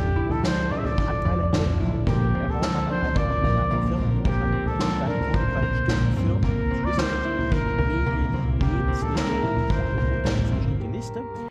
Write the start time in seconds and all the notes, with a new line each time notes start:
Already playing: F1 D4 E4 G4 D5
0.02 D4 E4 A4
0.16 E4
0.30 A4, floor tom
0.43 F3 D4 E4 A4 C5, snare
0.70 F3 D4 E4 F4 A4 D5, mid tom
0.78 E5
0.84 D4 E4 A4 D5, floor tom
0.98 D4, kick
1.10 D4 E4 A4, mid tom
1.25 F1 F3 D4 E4 A4 D5, floor tom
1.53 F1 F3 D4 E4 A4, snare, mid tom
1.66 floor tom
1.79 A1 F3 D4 E4 A4, mid tom
1.93 D4 E4 A4
2.06 A#1 A#2 D3 F3 A#3 C4 D4 G4 A#4, kick, floor tom
2.21 F3 C4 D4 A#4
2.35 C4
2.48 A4, floor tom
2.62 A#2 D3 F3 A#3 C4 D4 A#4, snare
2.89 F3 C4 D4 A#4 C5
3.02 C4 D4 A#4, floor tom
3.07 F3
3.16 A#3 D5, kick
3.29 F3 C4 D4 A#4, mid tom
3.43 A#1 F3 C4 D4 A#4, floor tom
3.70 A#1 A#2 D3 F3 A#3 C4 D4 A#4
3.84 floor tom
3.97 A#1 F3 C4 D4 A#4, mid tom
4.11 F3 C4 D4 A#4
4.25 A#1 A#2 D3 F3 A#3 C4 D4 G4 A#4, kick, floor tom
4.39 F3 C4 D4 A#4
4.52 C4
4.66 A4, floor tom
4.79 A#2 D3 F3 A#3 C4 D4 A#4, snare
5.06 F3 C4 D4 A#4, mid tom
5.19 F3 C4 D4 A#4, floor tom
5.34 A#3 C5, kick
5.47 F3 C4 D4 A#4, mid tom
5.60 A#1 F3 C4 D4 A#4, floor tom
5.87 A#1 A#2 D3 F3 A#3 C4 D4 A#4, snare, mid tom
6.01 floor tom
6.15 G2 F3 C4 D4 A#4, mid tom
6.29 F3 C4 D4 A#4
6.42 C2 C3 G3 A#3 E4 A#4, kick, floor tom
6.57 A#3 E4 A#4
6.71 C4
6.84 D5, floor tom
6.97 C3 G3 A#3 E4 A#4 C5, snare
7.23 G3 A#3 E4 A#4
7.37 A#3 E4 A#4, floor tom
7.51 A#3 A#4, kick
7.65 A#3 E4 A#4, mid tom
7.78 C2 G3 A#3 E4 A#4, floor tom
8.05 C2 C3 G3 A#3 E4 A#4
8.20 floor tom
8.32 C2 G3 A#3 C4 E4 A#4, mid tom
8.45 A#3 E4 A#4
8.61 C2 C3 G3 A#3 E4 G4 A#4, kick, floor tom
8.73 A#3 E4 A#4
8.88 C4
9.02 A4, floor tom
9.15 C3 G3 A#3 E4 A#4, snare
9.43 G3 A#3 E4 A#4, mid tom
9.56 A#3 E4 A#4, floor tom
9.70 A#3 C5, kick
9.84 A#3 E4 A#4, mid tom
9.97 C2 G3 A#3 E4 A#4, floor tom
10.24 A1 C3 G3 A#3 E4 A#4, snare, mid tom
10.39 floor tom
10.52 G1 G3 A#3 C4 E4 A#4, mid tom
10.65 A#3 E4 A#4
10.79 G2 G4 A#4
11.07 D4
11.34 D3 A#3